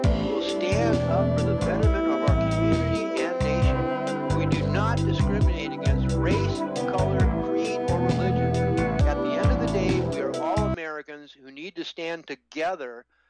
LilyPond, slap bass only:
\new Staff \with { instrumentName = "Slap bass" } { \clef bass \time 4/4 \key a \minor \tempo 4 = 67 a,,16 r8 e,,4 a,,16 r8 a,,8 e,,16 r8 c,16 | c,16 r8 g,,4 c,16 r8 c,8 g,,16 r8 g,,16 | a,,16 r8 e,,4 a,,16 r8 a,,8 e,,16 r8 c,16 | }